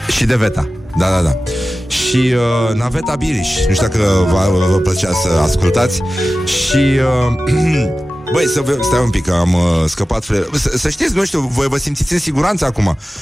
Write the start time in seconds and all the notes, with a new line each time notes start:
0.41 B1 D4 F#4 C#5 D6
0.93 A5
1.11 B5
1.29 D5
1.46 A4 B4
1.99 F#4
2.16 D6
2.33 B4
2.50 D#2 F4 F#4 D#5 C6
3.03 A#5
3.20 F#5
3.39 F5
3.56 A#4
4.08 F4
4.25 C6
4.44 C5
4.60 F#2 F#4 A4 C#5 C#6
4.96 E5
5.13 C#5 A5 B5
5.30 F#4 A5
5.48 E5
5.64 A4 B4
6.00 A5
6.17 F#4 A4 F#5
6.34 C#6
6.53 B4
6.69 D2 F#4 D5 F#6
7.05 F#5
7.21 D5 C#6 D6
7.38 F#4 C#6
7.57 F#5
7.73 A4 C#5
8.10 C#6
8.26 F#4 A4 A5
8.43 F#6
8.62 C#5
8.78 B1 F#4 C#5 B5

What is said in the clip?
Și de VETA. Da, da, da. Și uh, Naveta Biriș Nu știu dacă vă, vă plăcea să ascultați Și uh, Băi, să vă, stai un pic, că am uh, scăpat fre... să, să știți, nu știu, voi vă simțiți în siguranță acum